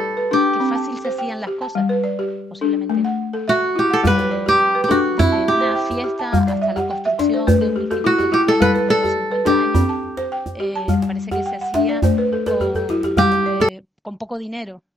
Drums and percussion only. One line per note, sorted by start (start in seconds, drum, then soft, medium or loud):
4.05 djembe bass medium
4.19 djembe slap soft
4.48 djembe tone medium
4.91 djembe slap medium
5.19 djembe tone medium
5.19 djembe bass medium
5.48 djembe slap soft
5.91 djembe slap soft
5.91 djembe tone soft
6.34 djembe bass medium
6.48 djembe slap medium
6.77 djembe tone medium
7.19 djembe slap medium
7.48 djembe tone medium
7.48 djembe bass medium
7.63 djembe slap soft
7.77 djembe slap soft
7.91 djembe slap soft
8.19 djembe slap soft
8.19 djembe tone soft
8.61 djembe bass medium
8.76 djembe slap soft
9.04 djembe tone soft
9.46 djembe slap medium
9.75 djembe tone medium
9.75 djembe bass medium
9.90 djembe slap soft
10.03 djembe slap soft
10.17 djembe slap soft
10.46 djembe slap soft
10.46 djembe tone soft
10.88 djembe bass medium
11.02 djembe slap medium
11.31 djembe slap soft
11.31 djembe tone medium
11.74 djembe slap medium
11.89 djembe slap soft
12.02 djembe tone medium
12.02 djembe bass medium
12.46 djembe slap medium
12.60 djembe bass soft
12.75 djembe bass soft
12.89 djembe slap soft
13.03 djembe slap medium
13.17 djembe bass medium
13.32 djembe slap soft
13.60 djembe tone medium